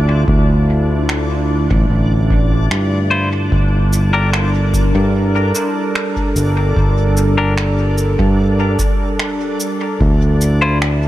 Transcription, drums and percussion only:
0.28 kick loud
1.09 finger snap medium
1.71 kick loud
2.31 kick loud
2.71 finger snap medium
3.52 kick loud
3.93 shaker soft
4.33 finger snap medium
4.74 kick loud
4.74 shaker soft
5.55 shaker soft
5.95 finger snap medium
6.17 kick medium
6.36 shaker soft
6.76 kick loud
7.17 shaker soft
7.58 finger snap medium
7.98 shaker soft
8.19 kick medium
8.79 kick medium
8.79 shaker soft
9.19 finger snap medium
9.60 shaker soft
10.01 kick loud
10.41 shaker soft
10.82 finger snap medium

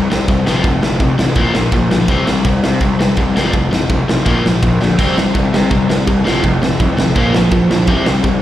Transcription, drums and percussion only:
0.12 snare loud
0.28 kick loud
0.28 crash medium
0.47 snare loud
0.64 kick loud
0.64 crash medium
0.83 snare loud
1.00 kick loud
1.00 crash medium
1.19 snare loud
1.35 kick loud
1.35 crash medium
1.55 snare loud
1.72 kick loud
1.72 crash medium
1.91 snare loud
2.08 kick loud
2.08 crash medium
2.27 snare loud
2.45 kick loud
2.45 crash medium
2.64 snare loud
2.81 kick loud
2.81 crash medium
3.01 snare loud
3.17 kick loud
3.17 crash medium
3.37 snare loud
3.53 kick loud
3.53 crash medium
3.73 snare loud
3.89 kick loud
3.89 crash medium
4.09 snare loud
4.26 kick loud
4.26 crash medium
4.46 snare loud
4.63 kick loud
4.63 crash medium
4.82 snare medium
4.99 kick loud
4.99 crash medium
5.18 snare loud
5.35 kick loud
5.35 crash medium
5.54 snare loud
5.71 kick loud
5.71 crash medium
5.90 snare loud
6.07 kick loud
6.07 crash medium
6.27 snare loud
6.44 kick loud
6.44 crash medium
6.63 snare loud
6.80 kick loud
6.80 crash medium
6.98 snare loud
7.15 kick loud
7.15 crash medium
7.34 snare loud
7.51 kick loud
7.51 crash medium
7.71 snare loud
7.87 kick loud
7.87 crash medium
8.06 snare loud
8.24 kick loud
8.24 crash medium

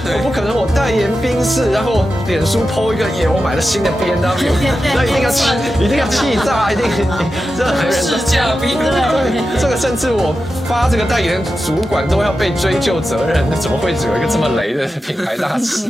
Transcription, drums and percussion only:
0.05 pandeiro medium
0.05 maracas medium
0.05 surdo medium
0.21 pandeiro soft
0.21 maracas soft
0.35 pandeiro medium
0.51 pandeiro medium
0.51 maracas medium
0.68 pandeiro medium
0.68 maracas medium
0.68 surdo loud
0.84 pandeiro soft
0.84 maracas soft
0.99 pandeiro medium
1.14 pandeiro medium
1.14 maracas medium
1.14 surdo soft
1.31 pandeiro medium
1.31 maracas medium
1.31 surdo medium
1.48 pandeiro soft
1.48 maracas soft
1.48 surdo soft
1.62 pandeiro medium
1.62 maracas medium
1.77 pandeiro medium
1.77 maracas medium
1.77 surdo soft
1.95 pandeiro medium
1.95 maracas medium
1.95 surdo loud
2.11 pandeiro soft
2.11 maracas soft
2.25 pandeiro medium
2.41 pandeiro medium
2.41 maracas medium
2.41 surdo soft
2.57 pandeiro medium
2.57 maracas medium
2.57 surdo medium
2.73 pandeiro soft
2.73 maracas soft
2.89 pandeiro medium
3.04 pandeiro medium
3.04 maracas medium
3.21 pandeiro medium
3.21 maracas medium
3.21 surdo loud
3.38 pandeiro soft
3.38 maracas soft
3.53 pandeiro medium
3.68 pandeiro medium
3.68 maracas medium
3.68 surdo soft
3.85 pandeiro medium
3.85 tamborim medium
3.85 maracas medium
3.85 surdo medium
4.02 pandeiro soft
4.02 tamborim medium
4.02 maracas soft
4.02 surdo soft
4.17 surdo medium
4.17 pandeiro medium
4.32 pandeiro medium
4.32 maracas medium
4.32 surdo soft
4.49 pandeiro medium
4.49 maracas medium
4.49 surdo loud
4.65 pandeiro soft
4.65 maracas soft
4.80 pandeiro medium
4.95 pandeiro medium
4.95 maracas medium
4.95 surdo loud
5.12 pandeiro medium
5.12 maracas medium
5.12 surdo medium
5.28 pandeiro soft
5.28 maracas soft
5.42 pandeiro medium
5.58 pandeiro medium
5.58 maracas medium
5.74 pandeiro medium
5.74 maracas medium
5.74 surdo loud
5.91 pandeiro soft
5.91 maracas soft
6.05 pandeiro medium
6.05 maracas medium
6.21 pandeiro medium
6.21 maracas medium
6.21 surdo soft
6.38 pandeiro medium
6.38 maracas medium
6.38 surdo medium
6.54 pandeiro soft
6.54 maracas soft
6.54 surdo soft
6.69 pandeiro medium
6.69 maracas medium
6.84 pandeiro medium
6.84 maracas medium
6.84 surdo soft
7.02 pandeiro medium
7.02 maracas medium
7.02 surdo medium
7.19 pandeiro soft
7.19 maracas soft
7.33 pandeiro medium
7.48 pandeiro medium
7.48 maracas medium
7.48 surdo soft
7.65 pandeiro medium
7.65 maracas medium
7.65 surdo medium
7.82 pandeiro soft
7.82 maracas soft
7.96 pandeiro medium
7.96 maracas medium
8.11 pandeiro medium
8.11 maracas medium
8.27 pandeiro medium
8.27 maracas medium
8.27 surdo loud
8.44 pandeiro soft
8.44 maracas soft
8.59 pandeiro medium
8.59 maracas medium
8.74 pandeiro medium
8.74 maracas medium
8.74 surdo soft
8.91 pandeiro medium
8.91 maracas medium
8.91 surdo medium
9.08 pandeiro soft
9.08 maracas soft
9.08 surdo soft
9.22 pandeiro medium
9.38 pandeiro medium
9.38 maracas medium
9.38 surdo soft
9.55 pandeiro medium
9.55 maracas medium
9.55 surdo medium
9.71 pandeiro soft
9.71 maracas soft
9.86 pandeiro medium
9.86 maracas medium
10.01 pandeiro medium
10.01 maracas medium
10.01 surdo soft
10.18 pandeiro medium
10.18 maracas medium
10.18 surdo medium
10.35 pandeiro soft
10.35 maracas soft
10.50 pandeiro medium
10.50 maracas medium
10.65 pandeiro medium
10.65 maracas medium
10.82 pandeiro medium
10.82 maracas medium
10.82 surdo loud
10.99 pandeiro soft
10.99 maracas soft
11.13 pandeiro medium
11.13 maracas medium
11.28 pandeiro medium
11.28 maracas medium
11.28 surdo soft
11.46 pandeiro medium
11.46 maracas medium
11.46 surdo medium
11.62 pandeiro soft
11.62 maracas soft
11.62 surdo soft
11.77 pandeiro medium
11.92 pandeiro medium
11.92 maracas medium
11.92 surdo soft
12.09 pandeiro medium
12.09 maracas medium
12.09 surdo loud
12.26 pandeiro soft
12.26 maracas soft
12.40 pandeiro medium
12.56 pandeiro medium
12.56 maracas medium
12.56 surdo soft
12.72 pandeiro medium
12.72 maracas medium
12.72 surdo medium
12.88 pandeiro soft
12.88 maracas soft
13.02 pandeiro medium
13.17 pandeiro medium
13.17 maracas medium
13.34 pandeiro medium
13.34 maracas medium
13.34 surdo loud
13.51 pandeiro soft
13.51 maracas soft
13.66 pandeiro medium
13.66 maracas medium
13.82 pandeiro medium
13.82 maracas medium
13.82 surdo soft
13.98 pandeiro medium
13.98 maracas medium
13.98 surdo medium
14.15 pandeiro soft
14.15 maracas soft
14.15 surdo soft
14.29 pandeiro medium
14.44 pandeiro medium
14.44 maracas medium
14.44 surdo soft

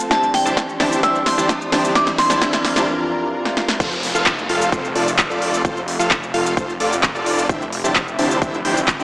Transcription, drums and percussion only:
0.00 shaker medium
0.11 kick loud
0.11 snare medium
0.11 shaker medium
0.23 shaker soft
0.34 snare medium
0.34 open hi-hat loud
0.46 shaker medium
0.57 kick loud
0.57 snare medium
0.57 shaker medium
0.69 shaker soft
0.80 snare medium
0.80 open hi-hat medium
0.92 shaker medium
1.03 kick loud
1.03 snare medium
1.03 shaker medium
1.15 shaker soft
1.26 snare medium
1.26 open hi-hat loud
1.39 shaker medium
1.49 kick loud
1.49 snare medium
1.49 shaker medium
1.62 shaker soft
1.72 snare medium
1.72 open hi-hat loud
1.85 shaker medium
1.95 kick loud
1.95 snare medium
1.95 shaker medium
2.07 snare medium
2.07 shaker soft
2.18 snare loud
2.18 open hi-hat loud
2.30 snare medium
2.30 shaker medium
2.42 kick loud
2.42 snare loud
2.42 shaker medium
2.53 snare medium
2.53 shaker soft
2.65 snare loud
2.65 open hi-hat loud
2.76 snare medium
2.76 shaker medium
3.45 snare soft
3.57 snare medium
3.69 snare medium
3.80 kick loud
3.80 crash loud
3.80 shaker medium
3.92 shaker soft
4.03 open hi-hat loud
4.16 shaker medium
4.26 kick loud
4.26 clap loud
4.26 shaker medium
4.39 shaker soft
4.49 open hi-hat loud
4.62 shaker medium
4.72 kick loud
4.72 shaker medium
4.85 shaker soft
4.96 open hi-hat loud
5.08 shaker medium
5.19 kick loud
5.19 clap loud
5.19 shaker medium
5.31 shaker soft
5.42 open hi-hat loud
5.54 shaker medium
5.65 kick loud
5.65 shaker medium
5.77 shaker soft
5.88 open hi-hat loud
6.00 shaker medium
6.11 kick loud
6.11 clap loud
6.11 shaker medium
6.23 shaker soft
6.34 open hi-hat loud
6.46 shaker medium
6.57 kick loud
6.57 shaker medium
6.70 shaker soft
6.80 open hi-hat loud
6.93 shaker medium
7.03 kick loud
7.03 clap loud
7.03 shaker medium
7.16 shaker soft
7.26 open hi-hat loud
7.39 shaker medium
7.49 kick loud
7.49 shaker medium
7.62 shaker soft
7.72 open hi-hat loud
7.85 shaker medium
7.96 kick loud
7.96 clap loud
7.96 shaker medium
8.08 shaker soft
8.19 open hi-hat loud
8.31 shaker medium
8.42 kick loud
8.42 shaker medium
8.54 shaker soft
8.65 open hi-hat loud
8.77 shaker medium
8.88 kick loud
8.88 clap loud
8.88 shaker medium

